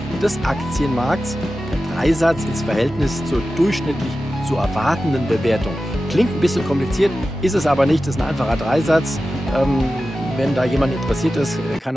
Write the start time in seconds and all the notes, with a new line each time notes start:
Already playing: C#1 C#2 G#2 C#3 G#3 D#5
0.11 E4, snare, crash
0.28 F#4
0.42 E1 E2 B2 E3 G#4, kick, crash
0.61 B4
0.76 C#1 C#2 G#2 C#3, kick, crash
1.08 crash
1.41 snare, crash
1.58 F#4
1.73 F#1 F#2 C#3 F#3 E4, kick, crash
1.92 E4
2.05 C#1 C#2 G#2 E4, kick, crash
2.37 C#1 C#2 G#2 C#3, crash
2.69 C#1 C#2 G#2, snare, crash
3.02 E1 E2 B2 E3, kick, crash
3.33 C#1 C#2 G#2 C#3, kick, crash
3.67 crash
3.99 snare, crash
4.32 G#5, crash
4.63 F#1 F#2 C#3 F#3 C#4 G#4 F#5, kick, crash
4.81 G#5
4.96 F#5, crash
5.14 E5
5.28 C#5, snare, crash
5.44 E5
5.61 A1 A2 E3 A3 C#5, kick, crash
5.77 B4
5.93 F#1 F#2 C#3 F#3 G#4, kick, crash
6.10 B4
6.25 G#4, crash
6.58 F#4, snare, crash
6.90 B1 B2 F#3 B3, kick, crash
7.23 F#1 F#2 C#3 B3, kick, crash
7.55 F#1 F#2 C#3 F#3, crash
7.86 F#1 F#2 C#3, snare, crash
8.19 C#2 C#3 G#3 C#4, kick, crash
8.51 A1 A2 E3 A3, kick, crash
8.83 C#2 C#3 G#3 C#4, crash
9.15 F#1 F#2 C#3 F#3, high tom
9.34 snare
9.47 B1 B2 F#3 B3 G#5, kick
9.64 kick
9.80 A1 A2 E3 A3 E4 B4 F#5, kick, splash, crash
9.99 G#5
10.11 F#5, crash
10.31 E5
10.44 snare, crash
10.48 C#5
10.65 E5
10.76 B1 B2 F#3 B3 C#5, kick, crash
10.97 B4
11.08 A1 A2 E3 A3 G#4, kick, crash
11.27 B4
11.40 G#4, crash
11.72 A4, snare, crash